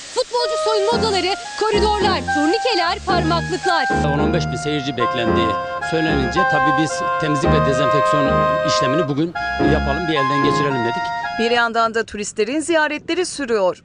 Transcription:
0.39 0.89 D#5 medium
0.92 1.15 F2 medium
0.92 1.01 C3 medium
0.92 1.01 F3 medium
0.92 1.01 G#3 medium
0.92 1.02 C4 medium
0.92 1.02 F4 medium
0.92 1.44 F5 medium
1.45 1.71 G#5 medium
1.73 1.97 C2 medium
1.73 1.83 C3 medium
1.73 1.83 F3 medium
1.73 1.83 G#3 medium
1.73 1.83 C4 medium
1.73 1.83 F4 medium
1.73 2.02 A#5 medium
2.00 2.24 F2 medium
2.00 2.10 C3 medium
2.00 2.10 F3 medium
2.00 2.10 G#3 medium
2.00 2.10 C4 medium
2.00 2.11 F4 medium
2.00 2.12 G#5 medium
2.28 2.84 G5 medium
2.81 3.09 C#2 soft
2.81 2.94 F5 medium
3.09 3.32 D#2 medium
3.09 3.18 D#3 medium
3.09 3.19 G#3 medium
3.09 3.19 C4 medium
3.09 3.19 F4 medium
3.09 3.65 G#5 medium
3.63 4.14 G5 medium
3.90 4.14 D#2 medium
3.90 3.99 D#3 medium
3.90 4.00 G#3 medium
3.90 4.00 C4 medium
3.90 4.00 F4 medium
4.18 4.41 D#2 medium
4.18 4.27 D#3 medium
4.18 4.27 G#3 medium
4.18 4.27 C4 medium
4.18 4.27 F4 medium
4.18 4.96 F5 medium
5.00 5.78 C5 medium
5.00 5.77 F5 medium
5.26 5.50 F2 medium
5.26 5.36 C3 medium
5.26 5.36 F3 medium
5.26 5.36 G#3 medium
5.26 5.36 C4 medium
5.26 5.36 F4 medium
5.81 6.32 F5 medium
5.81 6.37 G#5 medium
6.08 6.31 C2 medium
6.08 6.26 C3 medium
6.08 6.26 F3 medium
6.08 6.26 G#3 medium
6.08 6.26 C4 medium
6.08 6.26 F4 medium
6.36 6.87 C5 medium
6.36 6.86 G5 medium
6.89 7.40 C5 medium
6.89 7.40 F5 medium
7.43 7.66 D#2 medium
7.43 7.53 D#3 medium
7.43 7.53 G#3 medium
7.43 7.53 C4 medium
7.43 7.53 F4 medium
7.43 9.02 C5 medium
7.43 9.03 D#5 medium
8.24 8.48 D#2 medium
8.24 8.42 D#3 medium
8.24 8.42 G#3 medium
8.24 8.42 C4 medium
8.24 8.42 F4 medium
9.34 9.60 B1 soft
9.34 10.11 F5 medium
9.34 10.11 G#5 medium
9.59 9.83 C#2 medium
9.59 9.69 C#3 medium
9.59 9.69 F3 medium
9.59 9.69 G#3 medium
9.59 9.69 D#4 medium
9.59 9.69 F4 medium
10.15 10.65 G#5 medium
10.15 10.66 C6 medium
10.41 10.64 G#1 medium
10.41 10.58 C#3 medium
10.41 10.58 F3 medium
10.41 10.58 G#3 medium
10.41 10.59 D#4 medium
10.41 10.59 F4 medium
10.70 11.20 F5 medium
10.70 11.25 A#5 medium
11.23 11.58 F5 medium
11.23 11.58 G#5 medium
11.50 11.58 A#1 soft

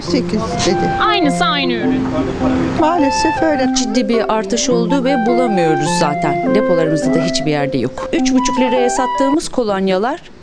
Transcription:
0.00 0.28 A5 medium
0.08 0.47 F3 medium
0.08 0.65 F4 medium
0.47 1.05 B4 medium
0.47 0.71 F5 medium
0.66 1.04 F4 medium
0.66 1.10 G5 loud
1.05 1.62 F4 medium
1.05 1.64 F5 medium
1.24 1.63 F3 medium
1.63 2.21 F4 medium
1.82 2.21 C4 medium
1.82 2.40 A4 medium
2.21 2.59 G4 medium
2.40 2.79 C4 medium
2.40 2.97 C5 medium
2.78 3.36 F5 medium
2.78 3.00 G5 medium
2.98 3.36 C5 medium
2.98 3.39 A5 loud
3.37 3.93 C5 medium
3.37 3.94 G5 medium
3.55 3.94 C4 medium
3.94 4.52 C5 medium
4.13 4.52 G4 medium
4.13 4.71 E5 medium
4.52 4.91 D5 medium
4.71 5.10 F3 medium
4.71 5.28 F4 medium
4.90 4.96 A5 medium
5.08 5.68 B4 medium
5.08 5.30 G5 loud
5.28 5.66 F4 medium
5.28 5.49 F5 medium
5.47 5.88 G5 loud
5.67 6.23 F4 medium
5.86 6.25 F3 medium
5.86 6.08 A5 loud
6.07 6.48 F5 loud
6.25 6.83 F4 medium
6.43 6.83 C4 medium
6.43 7.02 A4 medium
6.43 6.88 C5 medium
6.82 7.21 G4 medium
6.82 7.07 D5 medium
7.02 7.41 C4 medium
7.02 7.58 C5 medium
7.02 7.43 E5 medium
7.41 7.99 F5 medium
7.59 7.97 C5 medium
7.98 8.55 C5 medium
8.18 8.57 C4 medium
8.38 8.59 B5 medium
8.56 9.15 C5 medium
8.56 8.79 A5 medium
8.76 9.15 G4 medium
8.76 9.34 E5 medium
8.76 8.99 G5 medium
8.97 9.34 B5 loud
9.15 9.34 D5 medium

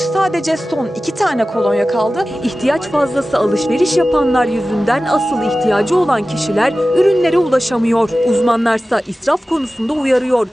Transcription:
0.00 1.51 F#2 medium
0.00 2.64 F#3 soft
0.00 1.52 B4 medium
0.00 0.56 C#5 medium
0.00 1.23 D#5 medium
0.00 2.65 F#5 medium
0.00 1.70 G#5 medium
0.11 1.02 C#3 soft
0.57 1.97 E3 soft
0.57 2.91 A4 soft
0.57 1.30 C#5 medium
1.04 2.44 C#3 soft
1.30 2.91 C#5 medium
1.30 3.44 E5 medium
1.52 3.43 F#2 soft
1.52 3.86 B4 medium
1.52 3.91 D#5 medium
1.99 2.90 E3 soft
2.46 3.43 C#3 soft
2.91 3.43 E3 soft
2.91 3.44 A4 medium
2.91 6.27 C#5 medium
3.38 5.34 B2 soft
3.38 7.20 D#4 medium
3.38 3.87 G#4 medium
3.87 4.86 D#3 soft
3.87 7.20 G#4 medium
3.87 6.72 B4 medium
4.37 5.81 G#3 soft
4.87 6.25 D#3 soft
4.87 6.25 E5 medium
4.87 7.19 G#5 medium
5.35 7.19 B2 medium
5.35 6.71 D#5 medium
5.35 7.19 F#5 medium
5.82 6.70 G#3 soft
6.26 7.19 D#3 soft
6.26 7.17 C#5 medium
6.26 7.03 E5 medium
6.70 7.20 G#3 soft
6.70 8.06 B4 medium
6.75 7.20 D#5 medium
7.18 8.52 A2 medium
7.18 8.52 A4 medium
7.18 8.52 C#5 medium
7.61 8.52 A3 soft
8.08 8.52 E3 soft
8.08 8.52 E4 medium
8.08 8.52 B4 medium

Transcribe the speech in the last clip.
Sadece son iki tane kolonya kaldı. İhtiyaç fazlası alışveriş yapanlar yüzünden asıl ihtiyacı olan kişiler ürünlere ulaşamıyor. Uzmanlarsa israf konusunda uyarıyor.